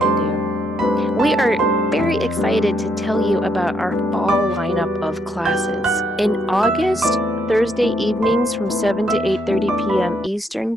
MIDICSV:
0, 0, Header, 1, 2, 480
1, 0, Start_track
1, 0, Tempo, 777202
1, 1225, Time_signature, 3, 2, 24, 8
1, 4573, Tempo, 832178
1, 6222, End_track
2, 0, Start_track
2, 0, Title_t, "Grand piano"
2, 0, Program_c, 0, 0
2, 0, Control_c, 0, 64, 127
2, 0, Note_on_c, 0, 41, 53
2, 0, Note_on_c, 0, 74, 67
2, 0, Note_on_c, 0, 86, 85
2, 6, Note_on_c, 0, 84, 86
2, 11, Note_on_c, 0, 72, 59
2, 13, Note_on_c, 0, 55, 38
2, 21, Note_on_c, 0, 57, 40
2, 21, Note_on_c, 0, 60, 41
2, 23, Note_on_c, 0, 62, 42
2, 472, Note_off_c, 0, 72, 0
2, 473, Note_off_c, 0, 55, 0
2, 477, Note_off_c, 0, 57, 0
2, 477, Note_off_c, 0, 60, 0
2, 478, Note_off_c, 0, 62, 0
2, 488, Note_on_c, 0, 83, 84
2, 494, Note_off_c, 0, 84, 0
2, 496, Note_on_c, 0, 71, 59
2, 499, Note_on_c, 0, 55, 39
2, 504, Note_on_c, 0, 57, 37
2, 508, Note_on_c, 0, 60, 39
2, 508, Note_on_c, 0, 62, 43
2, 721, Note_off_c, 0, 71, 0
2, 734, Note_off_c, 0, 83, 0
2, 738, Note_on_c, 0, 81, 81
2, 743, Note_on_c, 0, 69, 59
2, 960, Note_off_c, 0, 55, 0
2, 962, Note_off_c, 0, 57, 0
2, 964, Note_off_c, 0, 60, 0
2, 964, Note_off_c, 0, 62, 0
2, 968, Note_off_c, 0, 69, 0
2, 983, Note_off_c, 0, 81, 0
2, 983, Note_on_c, 0, 84, 81
2, 988, Note_on_c, 0, 55, 41
2, 989, Note_on_c, 0, 72, 64
2, 991, Note_on_c, 0, 57, 42
2, 993, Note_on_c, 0, 60, 42
2, 997, Note_on_c, 0, 62, 43
2, 1204, Note_off_c, 0, 55, 0
2, 1205, Note_off_c, 0, 57, 0
2, 1206, Note_off_c, 0, 60, 0
2, 1208, Note_off_c, 0, 62, 0
2, 1226, Note_off_c, 0, 41, 0
2, 1226, Note_on_c, 0, 41, 55
2, 1234, Control_c, 0, 64, 0
2, 1236, Note_off_c, 0, 74, 0
2, 1238, Note_off_c, 0, 86, 0
2, 1343, Control_c, 0, 64, 127
2, 1454, Note_off_c, 0, 41, 0
2, 1461, Note_on_c, 0, 55, 39
2, 1469, Note_on_c, 0, 57, 38
2, 1470, Note_on_c, 0, 62, 42
2, 1471, Note_on_c, 0, 59, 38
2, 1909, Note_off_c, 0, 55, 0
2, 1913, Note_off_c, 0, 57, 0
2, 1914, Note_off_c, 0, 59, 0
2, 1914, Note_off_c, 0, 62, 0
2, 1934, Note_on_c, 0, 55, 38
2, 1937, Note_on_c, 0, 57, 36
2, 1940, Note_on_c, 0, 59, 39
2, 1944, Note_on_c, 0, 62, 43
2, 2389, Note_off_c, 0, 55, 0
2, 2390, Note_off_c, 0, 57, 0
2, 2391, Note_off_c, 0, 72, 0
2, 2392, Note_off_c, 0, 59, 0
2, 2394, Note_off_c, 0, 62, 0
2, 2412, Note_on_c, 0, 55, 40
2, 2413, Note_off_c, 0, 84, 0
2, 2416, Note_on_c, 0, 57, 39
2, 2418, Note_on_c, 0, 59, 40
2, 2422, Note_on_c, 0, 62, 45
2, 2629, Note_off_c, 0, 55, 0
2, 2631, Note_off_c, 0, 57, 0
2, 2633, Note_off_c, 0, 59, 0
2, 2635, Note_off_c, 0, 62, 0
2, 2646, Note_on_c, 0, 86, 90
2, 2653, Note_on_c, 0, 74, 70
2, 2656, Note_on_c, 0, 40, 55
2, 2664, Control_c, 0, 64, 0
2, 2767, Control_c, 0, 64, 127
2, 2889, Note_off_c, 0, 40, 0
2, 2892, Note_on_c, 0, 55, 39
2, 2896, Note_on_c, 0, 66, 43
2, 2898, Note_on_c, 0, 59, 41
2, 3346, Note_off_c, 0, 55, 0
2, 3346, Note_off_c, 0, 74, 0
2, 3348, Note_off_c, 0, 66, 0
2, 3349, Note_off_c, 0, 59, 0
2, 3368, Note_off_c, 0, 86, 0
2, 3369, Note_on_c, 0, 91, 87
2, 3376, Note_on_c, 0, 79, 62
2, 3377, Note_on_c, 0, 55, 35
2, 3383, Note_on_c, 0, 59, 39
2, 3384, Note_on_c, 0, 66, 40
2, 3593, Note_off_c, 0, 79, 0
2, 3606, Note_off_c, 0, 91, 0
2, 3609, Note_on_c, 0, 90, 90
2, 3616, Note_on_c, 0, 78, 64
2, 3825, Note_off_c, 0, 55, 0
2, 3828, Note_off_c, 0, 59, 0
2, 3828, Note_off_c, 0, 66, 0
2, 3856, Note_on_c, 0, 55, 39
2, 3859, Note_on_c, 0, 59, 38
2, 3862, Note_on_c, 0, 66, 41
2, 4070, Note_off_c, 0, 78, 0
2, 4071, Note_off_c, 0, 55, 0
2, 4073, Note_off_c, 0, 59, 0
2, 4074, Note_off_c, 0, 66, 0
2, 4091, Note_off_c, 0, 90, 0
2, 4094, Note_on_c, 0, 88, 86
2, 4098, Note_on_c, 0, 76, 66
2, 4099, Note_on_c, 0, 40, 51
2, 4101, Control_c, 0, 64, 0
2, 4192, Control_c, 0, 64, 127
2, 4320, Note_off_c, 0, 76, 0
2, 4331, Note_off_c, 0, 40, 0
2, 4336, Note_off_c, 0, 88, 0
2, 4337, Note_on_c, 0, 86, 80
2, 4346, Note_on_c, 0, 74, 60
2, 4349, Note_on_c, 0, 57, 37
2, 4349, Note_on_c, 0, 60, 35
2, 4352, Note_on_c, 0, 59, 37
2, 4353, Note_on_c, 0, 64, 39
2, 4790, Note_off_c, 0, 57, 0
2, 4791, Note_off_c, 0, 60, 0
2, 4792, Note_off_c, 0, 59, 0
2, 4792, Note_off_c, 0, 64, 0
2, 4813, Note_on_c, 0, 57, 35
2, 4817, Note_on_c, 0, 59, 35
2, 4819, Note_on_c, 0, 60, 35
2, 4820, Note_on_c, 0, 64, 37
2, 5029, Note_off_c, 0, 74, 0
2, 5046, Note_on_c, 0, 84, 74
2, 5048, Note_off_c, 0, 86, 0
2, 5056, Note_on_c, 0, 72, 52
2, 5272, Note_off_c, 0, 57, 0
2, 5274, Note_off_c, 0, 59, 0
2, 5275, Note_off_c, 0, 60, 0
2, 5275, Note_off_c, 0, 64, 0
2, 5310, Note_on_c, 0, 57, 32
2, 5315, Note_on_c, 0, 59, 33
2, 5317, Note_on_c, 0, 60, 35
2, 5317, Note_on_c, 0, 64, 37
2, 5512, Note_off_c, 0, 72, 0
2, 5517, Note_off_c, 0, 57, 0
2, 5520, Note_off_c, 0, 59, 0
2, 5521, Note_off_c, 0, 60, 0
2, 5521, Note_off_c, 0, 64, 0
2, 5530, Note_off_c, 0, 84, 0
2, 5538, Note_on_c, 0, 88, 77
2, 5541, Control_c, 0, 64, 0
2, 5544, Note_on_c, 0, 76, 61
2, 5547, Note_on_c, 0, 40, 47
2, 5650, Control_c, 0, 64, 127
2, 5766, Note_off_c, 0, 40, 0
2, 5779, Note_on_c, 0, 57, 31
2, 5781, Note_on_c, 0, 59, 30
2, 5784, Note_on_c, 0, 62, 30
2, 5787, Note_on_c, 0, 64, 35
2, 5867, Note_off_c, 0, 76, 0
2, 5888, Note_off_c, 0, 88, 0
2, 5888, Note_on_c, 0, 86, 62
2, 5893, Note_on_c, 0, 74, 45
2, 6002, Note_off_c, 0, 74, 0
2, 6008, Note_off_c, 0, 86, 0
2, 6009, Note_on_c, 0, 83, 67
2, 6014, Note_on_c, 0, 71, 49
2, 6222, Note_off_c, 0, 57, 0
2, 6222, Note_off_c, 0, 59, 0
2, 6222, Note_off_c, 0, 62, 0
2, 6222, Note_off_c, 0, 64, 0
2, 6222, Note_off_c, 0, 71, 0
2, 6222, Note_off_c, 0, 83, 0
2, 6222, End_track
0, 0, End_of_file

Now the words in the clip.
to do. We are very excited to tell you about our fall lineup of classes. In August, Thursday evenings from 7 to 8:30 p.m. Eastern